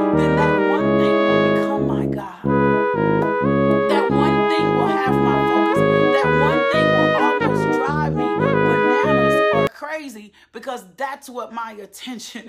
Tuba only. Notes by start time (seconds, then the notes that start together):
0.12 D#2
0.79 C#2
1.28 G#1
1.77 C#2
2.45 C#2
2.94 G#1
3.42 C#2
4.10 C#2
4.58 G#1
5.07 C#2
5.75 G#1
6.23 D#2
6.73 G#1
7.39 G#1
7.88 D#2
8.37 G#1
9.04 C#2
9.53 G#1